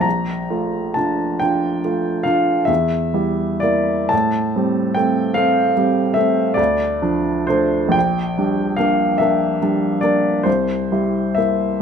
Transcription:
<<
  \new Staff \with { instrumentName = "Upright piano" } { \time 9/8 \key bes \lydian \tempo 4. = 46 bes''4 a''8 g''4 f''8 e''4 d''8 | a''4 g''8 f''4 e''8 d''4 c''8 | g''4 f''8 e''4 d''8 c''4 e''8 | }
  \new Staff \with { instrumentName = "Upright piano" } { \time 9/8 \key bes \lydian bes,,8 <a f'>8 <d' f'>8 <d' f'>8 <a f'>8 <d' f'>8 e,8 <g e'>8 <bes e'>8 | a,8 <g c'>8 <a c'>8 <a c'>8 <g c'>8 <a c'>8 d,8 <f d'>8 <a d'>8 | bes,,8 <g d'>8 <bes d'>8 <bes d'>8 <g d'>8 <bes d'>8 c,8 <g e'>8 <bes e'>8 | }
>>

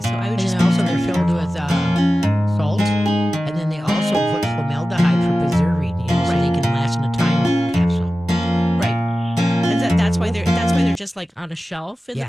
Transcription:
\new Staff \with { instrumentName = "Steel-string acoustic guitar" } { \time 4/4 \key bes \minor \tempo 4 = 110 << { r4 <f bes des' f'>8 <des' f'>8 r4 <f bes des' f'>8 <des' f'>8 | r4 <aes c' ees' aes'>8 <ees' aes'>8 r4 <aes c' ees' aes'>8 <ees' aes'>8 | r4 <f bes des' f'>4 r4 <f bes des' f'>4 | r4 <f bes des' f'>8 <des' f'>8 r4 <f bes des' f'>4 |
r4 <f bes des' f'>8 <des' f'>8 r4 <f bes des' f'>8 <des' f'>8 | } \\ { bes,2 f,2 | aes,2 ees2 | bes,2 f,2 | bes,2 f,2 |
bes,2 f,2 | } >> }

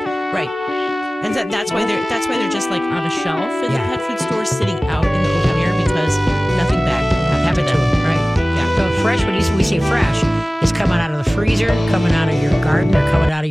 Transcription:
<<
  \new Staff \with { instrumentName = "Trumpet" } { \time 4/4 \key d \major \tempo 4 = 144 fis'4 fis'2~ fis'8 r8 | a'2 g'2 | e'4 e'2~ e'8 r8 | cis''2 b'2 |
e''2 d''2 | b'2 a'4 r8 g'8 | e'2. r4 | r2. b'4 | }
  \new Staff \with { instrumentName = "Upright piano" } { \time 4/4 \key d \major r1 | r1 | r1 | r1 |
r1 | r1 | r1 | <e' a' d''>8 <e' a' d''>8 <e' a' b'>8 <e' a' b'>8 <e' a' d''>8 <e' a' d''>8 <e' a' d''>8 <e' a' d''>8 | }
  \new Staff \with { instrumentName = "Clean electric guitar" } { \time 4/4 \key d \major <d' fis'>8. <fis' a'>16 <fis' a'>8 <d' fis'>8 <d' fis'>4 <d' g'>8 <fis' a'>8 | <b e'>8. <e' g'>16 <e' g'>8 <cis' e'>8 <b e'>4 <e' g'>8 <d' fis'>8 | <d' fis'>8. <e' g'>16 <fis' a'>8 <g' b'>8 <fis' a'>4 <fis' b'>8 <fis' a'>8 | <d' g'>8. <fis' a'>16 <d' a'>8 <d' fis'>8 <d' fis'>4 <d' g'>8 <d' fis'>8 |
<d' fis'>8. <fis' a'>16 <fis' a'>8 <d' fis'>8 <d' fis'>4 <d' g'>8 <fis' a'>8 | <e' g'>8. <g' b'>16 <g' b'>8 <e' g'>8 <e' g'>4 <e' a'>8 <e' g'>8 | r1 | <a e'>8. <fis' a'>16 <e' a'>8 <d' fis'>8 <d' fis'>4 <e' g'>8 <d' fis'>8 | }
  \new Staff \with { instrumentName = "Steel-string acoustic guitar" } { \time 4/4 \key d \major r1 | r1 | r1 | <g a d' g' b'>8 <d' g' b'>8 <g a d' g' b'>8 <d' g' b'>8 <a d' g' b'>8 <d' g' b'>8 <g a d' g' b'>8 <d' g' b'>8 |
<b, fis b d' fis'>8 <b d' fis'>8 <b, fis b d' fis'>8 <b d' fis'>8 <fis b d' fis'>8 <b d' fis'>8 <b, fis b d' fis'>8 <b d' fis'>8 | <e g b e'>8 <g b e'>8 <e g b e'>8 <g b e'>8 <e g b e'>8 <g b e'>8 <e g b e'>8 <g b e'>8 | <a, d a d' e'>8 <a d' e'>8 r8 <a d' e'>8 <d a d' e'>8 r8 <a, d a d' e'>8 <a d' e'>8 | <a, d a d' e'>8 <a d' e'>8 <d a d' e'>8 <a d' e'>8 <a, d a d' e'>8 <a d' e'>8 <d a d' e'>8 <a d' e'>8 | }
  \new Staff \with { instrumentName = "Picked electric bass" } { \clef bass \time 4/4 \key d \major r1 | r1 | r1 | g,,4 b,,8 a,,8. r16 g,,8 g,,8 b,,8 |
b,,4. d,8. r16 b,,8 a,,8 a,,8 | e,4. g,8. r16 e,8 d,8 d,8 | a,,8 a,,8 r8 a,,8 a,,8 r8 a,,8 a,,8 | a,,8 a,,4. b,,8 a,,8 cis,8 cis,8 | }
  \new DrumStaff \with { instrumentName = "Drums" } \drummode { \time 4/4 r4 r4 r4 r4 | r4 r4 r4 r4 | r4 r4 sn16 sn8 tommh16 toml8 tomfh16 tomfh16 | <hh bd>8 hho8 <hh bd sn>8 hho8 <hh bd>8 hho8 <bd sn>8 hho8 |
<hh bd>8 hho8 <hh bd sn>8 hho8 <hh bd>8 hho8 <hh bd sn>8 hho8 | <hh bd>8 hho8 <hh bd sn>8 hho8 <hh bd>8 hho8 <hh bd sn>8 hho8 | <cymc bd sn>8 <bd sn>8 r8 <bd sn>8 <bd sn>4 <bd sn>8 <cymc bd sn>8 | <cymc bd>8 hho8 <hh bd sn>8 hho8 <bd sn>8 tommh16 tommh16 <bd toml>8 tomfh16 tomfh16 | }
>>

